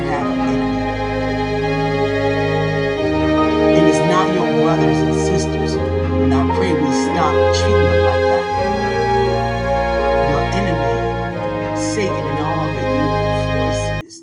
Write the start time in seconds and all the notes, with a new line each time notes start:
Already playing: A#1 C#4 F4 G#4 C#5 F5 F6
0.21 G#1 C4 G#4 D#5 G#5 D#6
0.92 C5
1.26 G#4
1.61 C#4
2.31 A#4
2.66 G#4
3.00 D#2 D#4 G4 A#4 G5
3.36 G#4 D#6
3.71 G4
4.06 G#4
4.40 A#3 A#4
4.75 G4
5.79 F2 C4 G#4 C5 G#5
6.49 A#4 A#5
6.84 G#4
7.18 G#4 C5
8.57 A#1 G#3 G4 A#4 C#5
9.28 F4 C#5
9.98 G#4 C#5
10.32 A#4
11.36 G#1 D#4 G#4 C5 D#5 G#5
12.08 A#4 C5 C6
12.43 G#4
12.76 C4 G#4 C5